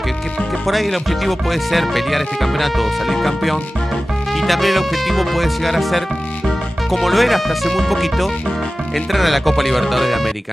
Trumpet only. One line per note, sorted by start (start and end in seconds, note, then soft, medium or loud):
0.02 1.05 D#4 medium
1.43 1.57 F4 medium
1.58 1.73 A#4 medium
1.75 1.90 A#4 medium
1.91 2.10 C#5 medium
2.08 2.24 D#5 loud
2.25 2.60 G#4 loud
2.59 3.76 A#4 medium
4.09 4.25 G#4 medium
4.26 4.57 G#4 medium
4.60 4.91 C#5 loud
4.93 5.24 C5 loud
5.26 5.42 C5 medium
5.44 5.59 A#4 medium
5.61 5.76 A#4 medium
5.77 6.40 G4 medium
6.80 6.87 A#4 medium
6.95 7.26 A#4 loud
7.28 7.59 D#5 loud
7.61 7.93 C#5 medium
7.95 8.11 C#5 medium
8.12 8.20 A#4 medium
8.28 8.36 A#4 medium
8.45 9.08 F4 medium
9.45 9.92 C#5 medium
9.97 10.32 C#5 loud